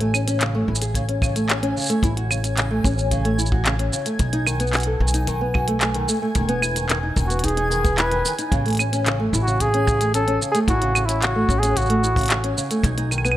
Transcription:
Already playing: A1 G#5
0.01 A3, closed hi-hat
0.14 C#4, claves, shaker
0.28 C#4, closed hi-hat, shaker
0.41 C#3, clap, closed hi-hat, shaker
0.55 A3
0.68 A1 E4
0.75 shaker
0.82 G#4, closed hi-hat, shaker
0.95 C#3, kick, closed hi-hat, shaker
1.09 C#4, closed hi-hat
1.22 C#3, kick, claves, shaker
1.36 A3, closed hi-hat, shaker
1.49 C#4, clap, closed hi-hat, shaker
1.63 C#4, closed hi-hat
1.76 C#3, shaker
1.79 shaker
1.81 shaker
1.84 shaker
1.86 shaker
1.88 A3, closed hi-hat, shaker
1.91 shaker
2.03 A1 E4, kick, closed hi-hat, shaker
2.17 F#4, closed hi-hat
2.30 C#3, claves, shaker
2.44 C#4, closed hi-hat, shaker
2.57 C#3, clap, closed hi-hat, shaker
2.71 A3
2.84 A1 C#4, kick, shaker
2.98 C#4, shaker
3.11 C#3, kick, closed hi-hat, shaker
3.25 A3, closed hi-hat
3.38 E4, shaker
3.46 shaker
3.52 F#4, kick
3.66 C#3, clap, closed hi-hat, shaker
3.79 C#4, closed hi-hat
3.93 C#3, shaker
4.06 A3, closed hi-hat, shaker
4.19 B1 D#4, kick, closed hi-hat, shaker
4.33 D#4, closed hi-hat
4.46 D#3, claves, shaker
4.60 B3, closed hi-hat, shaker
4.67 shaker
4.73 F#4, clap, closed hi-hat, shaker
4.77 closed hi-hat
4.80 closed hi-hat, shaker
4.83 A4, closed hi-hat
5.00 B1 D#3
5.08 shaker
5.14 D#4, closed hi-hat, shaker
5.27 D#3, kick, closed hi-hat, shaker
5.41 B3
5.54 F#4, kick, claves
5.68 A3, closed hi-hat
5.81 A3, clap, closed hi-hat, shaker
5.94 D#3, closed hi-hat
6.08 A3, shaker
6.22 A3
6.35 E1 D#3, kick, closed hi-hat, shaker
6.49 B3, closed hi-hat
6.62 E4, claves, shaker
6.76 D#3, closed hi-hat, shaker
6.89 D#3, clap, closed hi-hat, shaker
7.03 D#4
7.17 E1 D#3, kick, shaker
7.26 B3 F#4, closed hi-hat
7.31 shaker
7.39 closed hi-hat
7.44 D#4 G#4, kick, closed hi-hat, shaker
7.48 closed hi-hat
7.57 D#4, closed hi-hat
7.70 D#3, shaker
7.84 B3, kick, closed hi-hat, shaker
7.98 E4 B4, clap, closed hi-hat, shaker
8.11 D#3, closed hi-hat
8.25 D#3, shaker
8.39 D#4, closed hi-hat, shaker
8.52 A1 C#3, kick, closed hi-hat, shaker
8.66 A3, closed hi-hat
8.68 closed hi-hat
8.70 closed hi-hat
8.73 closed hi-hat
8.75 closed hi-hat
8.77 C#4, closed hi-hat, claves, shaker
8.93 C#4, closed hi-hat, shaker
9.06 C#3, clap, closed hi-hat, shaker
9.20 A3
9.33 A1 E4, shaker
9.43 F#4
9.47 C#3, shaker
9.60 C#3 G#4, kick, closed hi-hat, shaker
9.74 C#4, closed hi-hat
9.87 C#3, kick, claves, shaker
10.01 A3, closed hi-hat, shaker
10.14 C#4 A4, closed hi-hat, shaker
10.28 C#4, closed hi-hat
10.41 C#3, shaker
10.51 A3 G#4, closed hi-hat, shaker
10.68 A1 E4 F#4, kick, closed hi-hat, shaker
10.82 C#3, closed hi-hat
10.95 C#3, claves, shaker
11.05 C#4 E4, closed hi-hat
11.09 shaker
11.22 C#3 F#4, clap, closed hi-hat, shaker
11.36 A3
11.49 A1 C#4, kick, shaker
11.59 G#4
11.63 C#4, closed hi-hat, shaker
11.76 C#3 F#4, kick, closed hi-hat, shaker
11.81 shaker
11.86 A3, shaker
11.90 closed hi-hat
12.03 E4, shaker
12.16 C#3, kick, closed hi-hat, shaker
12.19 closed hi-hat
12.21 closed hi-hat
12.23 closed hi-hat
12.26 closed hi-hat
12.28 C#3, clap, closed hi-hat
12.30 closed hi-hat, shaker
12.44 C#4, closed hi-hat
12.57 C#3, shaker
12.71 A3, closed hi-hat, shaker
12.84 B1 D#4, kick, closed hi-hat, shaker
12.98 D#4, closed hi-hat
13.11 D#3, claves, shaker
13.18 claves
13.25 B3, claves, shaker
13.32 claves

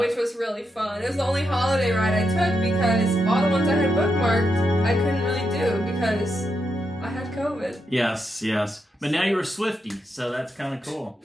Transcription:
0.49 F#2 F#3 C#5
1.27 A3
1.72 E4
2.47 G#4
4.81 B3
5.64 C#4
6.54 D#4

